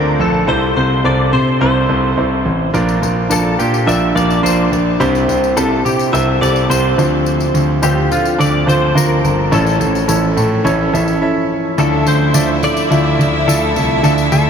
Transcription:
Already playing: D2 D3 A3 C4 D4 F4 A4 A#4 C5 D5
0.20 A#1 A4
0.47 C2 C3 C4 E4 A4 C5
0.77 C2 C5
1.04 C2 C4 E4 A4 C5 D5
1.33 C3 C5
1.60 C2 C4 E4 A4 C5
1.89 C2 C4 E4 A4 C5
2.17 C2 C4 E4 A4 C5
2.45 A1
2.74 A#1 A#2 A#3 D4 F4 A#4 D5, tambourine
2.89 tambourine
3.02 A#1, tambourine
3.29 A#1 D4 F4 A4 A#4 D5, tambourine
3.59 A#2 G4, tambourine
3.74 tambourine
3.86 A#1 D4 F4 A#4 D5 E5, tambourine
4.15 A#1 D4 F4 A#4 D5 F5, tambourine
4.30 tambourine
4.43 A#1 D4 F4 A#4 C5 D5, tambourine
4.72 A#1, tambourine
5.00 C2 C3 C4 E4 G4 C5, tambourine
5.15 tambourine
5.28 C2, tambourine
5.44 tambourine
5.56 C2 C4 E4 G4 A4 C5, tambourine
5.85 C3 G4, tambourine
5.99 tambourine
6.13 C2 C4 E4 G4 C5 E5, tambourine
6.41 C2 C4 E4 G4 A4 D5, tambourine
6.56 tambourine
6.69 C2 C4 E4 G4 C5, tambourine
6.98 D2 D3 F3 D4 F4 A4 C5, tambourine
7.26 tambourine
7.40 tambourine
7.54 D2, tambourine
7.82 D2 D4 F4 G4 A4 C5, tambourine
8.11 D3 F4, tambourine
8.25 tambourine
8.38 D2 D4 F4 A4 D5, tambourine
8.66 D2 D4 F4 A4 C5, tambourine
8.95 D2 D4 F4 A#4 C5 A5, tambourine
9.24 G1, tambourine
9.51 A1 A2 E3 C#4 E4 A4 C#5, tambourine
9.67 tambourine
9.80 A1, tambourine
9.95 tambourine
10.08 A1 C#4 E4 A4 C#5, tambourine
10.37 A2, tambourine
10.64 A1 C#4 E4 A4 C#5, tambourine
10.93 A1 C#4 E4 A4 E5, tambourine
11.08 tambourine
11.22 C#4 E4 A4 E5
11.78 D2 D3 F3 A3 E4 F4 A4 D5 E5, tambourine
12.06 D2 C5, tambourine
12.34 D2 F4 A4 D5 E5, tambourine
12.62 D3 D5, tambourine
12.77 tambourine
12.90 D2 E4 F4 A4 E5, tambourine
13.19 D2, tambourine
13.47 D2 E4 F4 A4 D5, tambourine
13.76 C2, tambourine
14.03 D2 D3 D4 F4 A4 D5 E5, tambourine
14.18 tambourine
14.32 D2 A4, tambourine

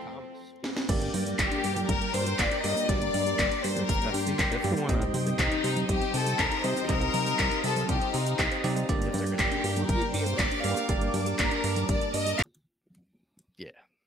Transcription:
Already playing: C4
0.64 snare
0.77 snare
0.89 G1 G3 A#3 D4 G4 A#4 D5 G5 D6, kick, closed hi-hat, crash, cabasa
1.01 A#3, closed hi-hat, cabasa
1.14 G2 D4, open hi-hat, high conga
1.27 G3, closed hi-hat, cabasa
1.39 G1 A#3 G4, kick, clap, closed hi-hat, cabasa
1.52 D4, closed hi-hat, cabasa
1.64 G2 G3, open hi-hat
1.76 A#3, closed hi-hat, high conga, cabasa
1.89 G1 G3 A#4, kick, closed hi-hat, high conga, cabasa
2.01 A#3, closed hi-hat, cabasa
2.14 G2 D4 C5, open hi-hat
2.27 G3, closed hi-hat, cabasa
2.39 G1 A#3 D5, kick, clap, closed hi-hat, cabasa
2.51 D4, closed hi-hat, cabasa
2.64 G2 G3 A#3 D4 G4 D5 D#5, open hi-hat
2.77 A#3, cabasa
2.89 G1 G3 A#3 D4 G4 D5 C6, kick, closed hi-hat, cabasa
3.02 A#3, closed hi-hat, cabasa
3.14 G2 D4, open hi-hat, high conga
3.27 G3, closed hi-hat, cabasa
3.39 G1 A#3, kick, clap, closed hi-hat, cabasa
3.52 D4, closed hi-hat, cabasa
3.64 G2 G3 C5, open hi-hat
3.77 A#3, closed hi-hat, high conga, cabasa
3.89 G1 G3 A#4, kick, closed hi-hat, cabasa
4.02 A#3, closed hi-hat, cabasa
4.14 G2 D4 G4, open hi-hat
4.26 G3, closed hi-hat, cabasa
4.39 G1 A#3, kick, clap, closed hi-hat, cabasa
4.51 D4, closed hi-hat, cabasa
4.64 G2 G3 A#3 D4 G4 D5, open hi-hat, high conga
4.76 A#3, cabasa
4.89 C2 G3 C4 D#4 G4 C5 D#5 D#6, kick, closed hi-hat, cabasa
5.02 C4, closed hi-hat, cabasa
5.14 C3 D#4, open hi-hat, high conga
5.27 G3, closed hi-hat, cabasa
5.39 C2 C4 D#4, kick, clap, closed hi-hat, cabasa
5.52 D#4, closed hi-hat, cabasa
5.64 C3 G3, open hi-hat
5.77 C4, closed hi-hat, high conga, cabasa
5.89 C2 G3 G4, kick, closed hi-hat, high conga, cabasa
6.01 C4, closed hi-hat, cabasa
6.14 C3 D#4 A4, open hi-hat
6.27 G3, closed hi-hat, cabasa
6.39 C2 C4 A#4, kick, clap, closed hi-hat, cabasa
6.51 D#4, closed hi-hat, cabasa
6.64 C3 G3 C4 D#4 G4 C5 D#5, open hi-hat
6.76 C4, cabasa
6.89 C2 G3 C4 D#4 G4 A#4 D#5 F5, kick, closed hi-hat, cabasa
7.01 C4, closed hi-hat, cabasa
7.14 C3 D#4, open hi-hat, high conga
7.26 G3, closed hi-hat, cabasa
7.39 C2 C4, kick, clap, closed hi-hat, cabasa
7.51 D#4, closed hi-hat, cabasa
7.64 C3 G3 A4, open hi-hat
7.76 C4, closed hi-hat, high conga, cabasa
7.89 C2 G3 G4, kick, closed hi-hat, cabasa
8.01 C4, closed hi-hat, cabasa
8.14 C3 D#4 G4, open hi-hat
8.26 G4, closed hi-hat, cabasa
8.39 C2 C4 D#4 G4 D#5, kick, clap, closed hi-hat, cabasa
8.52 C5, closed hi-hat, cabasa
8.64 C3 C4 D#4 G4 D5, open hi-hat, high conga
8.77 G3, closed hi-hat, cabasa
8.89 G1 G3 A#3 D4 G4 A#4 D5 G5 D6, kick, closed hi-hat, cabasa
9.02 A#3, closed hi-hat, cabasa
9.14 G2 D4, open hi-hat, high conga
9.27 G3, closed hi-hat, cabasa
9.39 G1 A#3 G4, kick, clap, closed hi-hat, cabasa
9.52 D4, closed hi-hat, cabasa
9.64 G2 G3, open hi-hat
9.77 A#3, closed hi-hat, high conga, cabasa
9.89 G1 G3 A#4, kick, closed hi-hat, high conga, cabasa
10.02 A#3, closed hi-hat, cabasa
10.14 G2 D4 C5, open hi-hat
10.26 G3, closed hi-hat, cabasa
10.39 G1 A#3 D5, kick, clap, closed hi-hat, cabasa
10.51 D4, closed hi-hat, cabasa
10.64 G2 G3 A#3 D4 G4 D5 F5, open hi-hat
10.76 A#3, cabasa
10.89 G1 G3 A#3 D4 G4 D5 A5, kick, closed hi-hat, cabasa
11.01 A#3, closed hi-hat, cabasa
11.14 G2 D4, open hi-hat, high conga
11.26 G3, closed hi-hat, cabasa
11.39 G1 A#3 A#4, kick, clap, closed hi-hat, cabasa
11.51 D4, closed hi-hat, cabasa
11.64 G2 G3, open hi-hat
11.76 A#3, closed hi-hat, high conga, cabasa
11.89 G1 G3 D5, kick, closed hi-hat, cabasa
12.01 A#3, closed hi-hat, cabasa
12.14 G2 D4 D#5, open hi-hat
12.26 G3, closed hi-hat, cabasa
12.39 G1 A#3 F5, kick, clap, closed hi-hat, cabasa

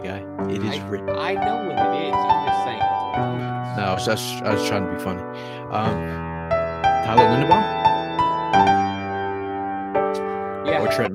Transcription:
Already playing: G2 D3 A#3 D4
0.39 G2
1.08 D5
1.36 G5
1.42 F#5
1.77 D4 G4 B4 G5
2.13 B5
2.29 A5
2.47 G5
2.81 G5
3.14 B2 F#5
4.49 D4 A4 B4
5.85 E2
6.51 E5
6.84 G5
7.17 E4 A4 B4 A5
7.51 A5
7.85 A5
8.19 B5
8.53 G2 G5
8.59 A5
8.67 G5
9.95 G4 A4 D5
10.68 D5
10.87 E5

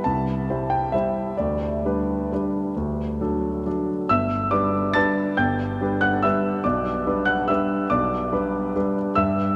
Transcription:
0.04 C2 A5
0.50 G3 E4 C5
0.70 G5
0.92 G3 E4 C5 E5
1.37 D2 D5
1.85 G3 D4 B4
2.32 G3 D4 B4
2.76 D2
3.21 F#3 D4 A4
3.66 F#3 D4 A4
4.09 G1 E5 E6
4.51 G3 D4 B4 D5 D6
4.93 G3 D4 B4 A5 A6
5.37 G1 G5 G6
5.81 G3 D4 B4
6.01 F#5 F#6
6.23 G3 D4 B4 E5 E6
6.64 B1 D5 D6
7.06 G3 D4 B4
7.25 F#5 F#6
7.48 G3 D4 B4 E5 E6
7.90 B1 D5 D6
8.32 G3 D4 B4
8.76 G3 D4 B4
9.15 G2 E5 E6

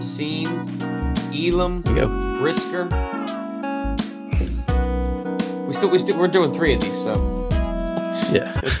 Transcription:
Already playing: A#2 B2 F#3 C#4 D#4
0.09 shaker
0.30 B2 F#3 A#3 C#4 D#4
0.44 D#4 F#4 B4, closed hi-hat
0.67 snare
0.79 B2 F#3 A#3 C#4 D#4 F#4 A#4, closed hi-hat, shaker
1.02 C#2
1.15 snare, closed hi-hat, tambourine
1.51 E1, closed hi-hat, shaker
1.84 F#1 G#3 A#3 C#4 E4 F#4 A#4, kick, closed hi-hat
2.21 shaker
2.57 snare, closed hi-hat, tambourine
2.91 C#4 E4 F#4 A#4, kick, shaker
3.12 G#3 A#3 C#4 E4
3.27 E4, closed hi-hat
3.62 C#4, shaker
3.84 G#1
3.98 snare, closed hi-hat, tambourine
4.33 A#1, kick, shaker
4.68 B1 F#3 B3 C#4 D#4 F#4 A#4, kick, closed hi-hat
5.03 shaker
5.24 F#3 B3 C#4 D#4 A#4
5.39 snare, closed hi-hat, tambourine
5.73 B3 D#4 F#4, shaker
5.94 F#3 A#3 C#4 D#4
6.10 C#4, closed hi-hat
6.44 F#3 B3 C#4 D#4 A#4, shaker
6.66 B1
6.80 snare, closed hi-hat, tambourine
7.14 E1 F#3 G#3 B3 D#4, kick, shaker
7.49 F#3 G#3 B3 E4 G#4 D#5, kick, closed hi-hat
7.86 shaker
8.21 snare, closed hi-hat, tambourine
8.56 C#4 E4 G#4 B4, kick, shaker

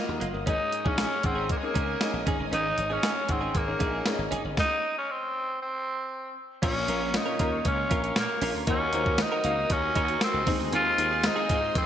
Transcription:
Already playing: D#3 A#3 F4 F#4 A#4 C5 D#5 F5 D#6
0.08 D#2, muted clean electric guitar stroke
0.20 F#1 F#3 A#3 F4, closed hi-hat
0.34 G1, muted clean electric guitar stroke
0.46 G#1 G#2 C#4 D#4 G#4 C#5 D#5 G#5, kick, closed hi-hat
0.59 muted clean electric guitar stroke
0.72 muted clean electric guitar stroke, closed hi-hat
0.84 A#1 C#4 D#4 G#4 D#5, kick
0.97 C#4 D#4 G#4, snare, closed hi-hat
1.10 muted clean electric guitar stroke
1.22 G#1 C4 C#4 D#4 G#4 F#5, muted clean electric guitar stroke, kick, closed hi-hat
1.35 C#4 D#4 G#4
1.49 A#3, muted clean electric guitar stroke, kick, closed hi-hat
1.58 G#3, muted clean electric guitar stroke
1.62 A#3 C#4 D#4 G#4 A#4
1.74 C#2 C#4 D#4 G#4, kick, closed hi-hat
1.87 C#4 D#4 G#4
2.00 C#4 D#4 G#4 D#5, muted clean electric guitar stroke, snare, closed hi-hat
2.13 A#1, muted clean electric guitar stroke
2.26 G#1 G#2 C#4 D#4 G#4 C#5, kick, closed hi-hat
2.33 D#5
2.39 G1, muted clean electric guitar stroke
2.51 G#1 C#4 D#4 G#4, closed hi-hat, cowbell
2.77 G#1, muted clean electric guitar stroke, closed hi-hat
2.90 C#4 D#4 G#4 D#5
3.02 C#4 D#4 G#4, snare, closed hi-hat, cowbell
3.16 muted clean electric guitar stroke
3.28 G#1 C4 C#4 D#4 G#4 F#5, muted clean electric guitar stroke, kick, closed hi-hat
3.41 C#4 D#4 G#4
3.54 G#1 A#3, muted clean electric guitar stroke, kick, closed hi-hat, cowbell
3.67 C#4 D#4 G#4 A#4, muted clean electric guitar stroke
3.79 A#1 C#4 D#4 G#4, kick, closed hi-hat
3.92 C#4 D#4 G#4
4.05 C#4 D#4 G#4 D5, muted clean electric guitar stroke, snare, closed hi-hat, cowbell
4.13 D#5
4.17 G#1, muted clean electric guitar stroke
4.31 F#1 C#4 D#4 G#4, closed hi-hat
4.44 G1, muted clean electric guitar stroke
4.57 D#4, kick, snare
4.98 C#4
5.10 C4
5.62 C4
6.62 A#1 A#2 A#3 C#4 F4 A#4 C#5 F5 C#6, kick, closed hi-hat, crash, cowbell
6.75 muted clean electric guitar stroke
6.88 A#1 C#4 F4 A#4, closed hi-hat
7.00 C#4 F4 A#4
7.13 A#3 C#4 D#4 F4 C#5, muted clean electric guitar stroke, snare, closed hi-hat, cowbell
7.26 C#4 F4 A#4
7.39 D#2 A#3 C#4 F4 A#4, kick, closed hi-hat
7.52 muted clean electric guitar stroke
7.65 C#2 C#4, muted clean electric guitar stroke, kick, closed hi-hat, cowbell
7.77 muted clean electric guitar stroke
7.90 A#1 C#4 F4 A#4, kick, closed hi-hat
8.03 C#4 F4 A#4, closed hi-hat
8.16 A#2 A#3, snare, closed hi-hat, cowbell
8.29 muted clean electric guitar stroke
8.42 A#1 C#4 F4 A#4, open hi-hat
8.54 D2 C#4 F4 A#4
8.67 D#2 D#3 A#3 C#4 D#4 F#4 A#4 D#5 D#6, kick, closed hi-hat, cowbell
8.80 muted clean electric guitar stroke
8.92 D#2 A#3 D#4 F#4 A#4 C5, closed hi-hat
9.05 D#4 F#4 A#4, kick
9.18 D#4, muted clean electric guitar stroke, snare, closed hi-hat, cowbell
9.32 D#4 F#4 A#4
9.44 C#2 A#3 D#4 F#4 A#4 F5, closed hi-hat
9.57 muted clean electric guitar stroke
9.69 D#2 C#4, muted clean electric guitar stroke, kick, closed hi-hat, cowbell
9.82 muted clean electric guitar stroke
9.95 D#2 D#4 F#4 A#4, kick, closed hi-hat
10.08 D#4 F#4 A#4, closed hi-hat
10.21 C4, muted clean electric guitar stroke, snare, closed hi-hat, cowbell
10.34 C#2, muted clean electric guitar stroke
10.46 D#2 D#3 G#3 C4 D#4 G#4 C5 C6, kick, open hi-hat
10.59 D2 C4 D#4 G#4
10.72 D#2 C4 D#4 F4 G#4, closed hi-hat, cowbell
10.86 muted clean electric guitar stroke
10.98 D#2 C4 D#4 G#4, closed hi-hat
11.11 C4 D#4 G#4
11.23 G#3 C4 D#4 F4, muted clean electric guitar stroke, snare, closed hi-hat, tambourine, cowbell
11.36 C4 D#4 G#4
11.49 G#2 G#3 C4 D#4 F4 G#4, kick, closed hi-hat
11.62 muted clean electric guitar stroke
11.75 F2 C4, muted clean electric guitar stroke, kick, closed hi-hat, cowbell

